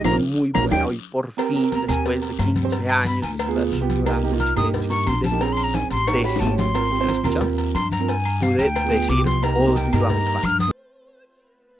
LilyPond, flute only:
\new Staff \with { instrumentName = "Flute" } { \time 4/4 \key ees \mixolydian \tempo 4 = 179 bes''8 r4 bes''8 g''8 r4. | r4 bes''8 aes''8 r2 | r4 b''8 aes''8 r2 | r4 f'''8 ees'''8 r8 des'''8 c'''8 a''8 |
\tuplet 3/2 { bes''8 c'''8 bes''8 } aes''8 c'''8 cis'''8 b''8 a''8 c'''8~ | c'''2 r4 c'''8 bes''8 | aes''4 f''8 g''4. d'''8 c'''8 | bes''4 g''8 bes''4. f'''8 ees'''8 | }